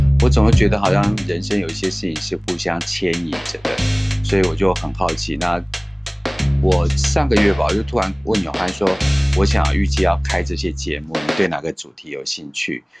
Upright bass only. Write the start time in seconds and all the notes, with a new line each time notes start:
Already playing: C#2
0.53 B1
0.86 C#2
1.04 B1
1.19 G#1
3.79 G#1
6.40 C#2
9.01 C#2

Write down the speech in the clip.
我总会觉得好像人生有一些事情是互相牵引着的，所以我就很好奇。那我上个月吧，我就突然问永汉说：“我想预计要开这些节目，你对哪个主题有兴趣？”